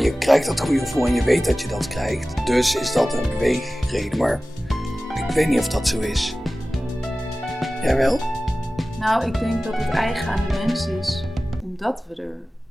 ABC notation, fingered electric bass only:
X:1
M:4/4
L:1/16
Q:"Swing 16ths" 1/4=103
K:Ador
V:1 name="Fingered electric bass" clef=bass
C,,2 z A,,,3 B,,,2 B,,, A,,, z B,,,2 C,, ^D,,2 | D,,3 z3 C,,2 z2 C,,2 D,,2 z _B,,, | A,,,2 z B,,,3 B,,,6 A,,,2 B,,,2- | B,,,3 z3 B,,,2 z2 A,,,2 A,,,2 z =F,, |
E,,2 z D,,3 E,,2 z E, E,, F,, E,, z _B,,,2 |]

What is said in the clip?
je krijgt dat goede gevoel en je weet dat je dat krijgt. Dus is dat een beweegreden. Maar ik weet niet of dat zo is. Jij wel? Nou, ik denk dat het eigen aan de mens is, omdat we er